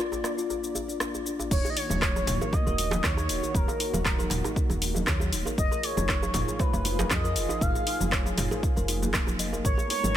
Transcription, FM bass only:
1.51 1.62 D#1 loud
1.90 2.24 D#1 medium
2.27 2.38 D#1 medium
2.67 3.00 D#1 loud
3.04 3.31 D#2 loud
3.29 3.40 D#1 medium
3.54 3.65 D#1 loud
3.93 4.27 D#1 medium
4.31 4.42 D#1 medium
4.70 5.03 D#1 loud
5.07 5.34 D#2 loud
5.32 5.43 D#1 medium
5.58 5.69 F1 loud
5.97 6.30 F1 medium
6.34 6.45 F1 medium
6.73 7.06 F1 loud
7.11 7.37 F2 medium
7.36 7.47 F1 medium
7.61 7.72 F1 loud
8.00 8.34 F1 medium
8.38 8.48 F1 medium
8.77 9.15 F1 loud
9.14 9.41 D#1 medium
9.39 9.60 F1 loud
9.65 9.76 G#1 loud
10.04 10.17 G#1 medium

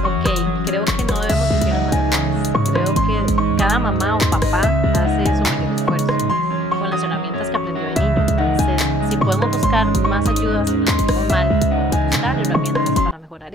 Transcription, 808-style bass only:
0.00 0.17 F#1 loud
0.16 0.25 F#2 loud
0.25 0.65 F#1 loud
0.88 0.98 F#1 loud
0.99 1.08 F#1 loud
1.09 1.29 F#1 loud
1.29 1.50 C#2 loud
1.50 1.61 C#2 loud
1.61 1.91 C#2 loud
1.92 2.52 C#2 loud
2.55 2.95 G#2 loud
2.96 3.27 G#1 loud
3.28 3.50 G#1 loud
3.49 3.58 D#2 loud
3.59 3.92 G#1 loud
3.91 4.20 D#2 loud
4.21 4.32 D#2 loud
4.32 4.41 G#1 loud
4.42 4.62 G#1 loud
4.63 4.83 C#2 loud
4.84 4.94 C#2 loud
4.95 5.24 C#2 loud
5.25 5.48 C#2 loud
5.46 5.59 C#3 loud
5.57 5.67 C#2 loud
5.88 6.21 C#3 loud
6.20 6.29 G#2 loud
7.96 8.16 C#2 loud
8.17 8.28 C#2 loud
8.28 8.57 C#2 loud
8.59 9.19 C#2 loud
9.21 9.61 G#2 loud
9.63 9.93 G#1 loud
9.95 10.17 G#1 loud
10.16 10.25 D#2 loud
10.25 10.59 G#1 loud
10.57 10.86 D#2 loud
10.88 10.98 D#2 loud
10.99 11.08 G#1 loud
11.09 11.29 G#1 loud
11.30 11.50 C#2 loud
11.50 11.61 C#2 loud
11.61 11.91 C#2 loud
11.92 12.14 C#2 loud
12.13 12.25 C#3 loud
12.24 12.33 C#2 loud
12.55 12.88 C#3 loud
12.86 12.96 G#2 loud
12.96 13.11 F#1 loud

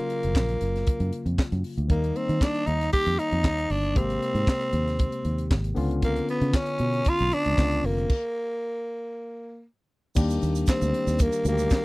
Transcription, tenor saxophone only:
0.00 1.39 A#3 medium
1.91 2.18 A#3 medium
2.16 2.44 C4 medium
2.43 2.68 D4 loud
2.66 2.92 D#4 medium
2.93 3.20 G4 loud
3.19 3.73 D#4 loud
3.71 3.98 D4 medium
3.97 5.52 C4 medium
6.04 6.27 A#3 medium
6.30 6.58 B3 medium
6.56 7.10 C#4 medium
7.09 7.35 F4 loud
7.34 7.87 D4 loud
7.86 9.65 A#3 medium
10.69 11.23 C4 medium
11.22 11.46 A#3 loud
11.48 11.84 A#3 loud

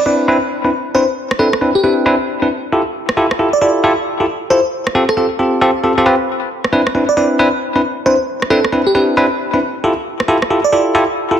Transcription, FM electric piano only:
0.06 0.15 D5 medium
0.95 1.10 C5 medium
1.39 1.55 A4 medium
1.75 1.81 G4 medium
1.83 1.93 G4 medium
3.53 3.58 D5 medium
3.61 3.71 D5 medium
4.50 4.66 C5 medium
5.09 5.14 A4 medium
5.17 5.26 A4 medium
7.09 7.14 D5 medium
7.17 7.26 D5 medium
8.06 8.22 C5 medium
8.50 8.66 A4 medium
8.87 8.92 G4 medium
8.95 9.04 G4 medium
10.64 10.70 D5 medium
10.72 10.82 D5 medium

